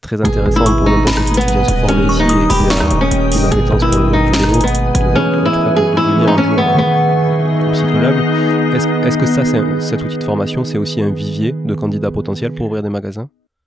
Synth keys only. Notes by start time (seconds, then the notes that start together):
0.23 B2 G#3 B3 G#4
0.27 B4
1.86 D#3 G3 A#3 G4
1.91 A#4
3.49 B2 G#3 B3 G#4
3.54 B4
5.13 E3 B3 C#4 G#4
5.17 B4
6.16 E3 B3 C#4 G#4 B4
6.74 D#3 B3
6.80 G#4 B4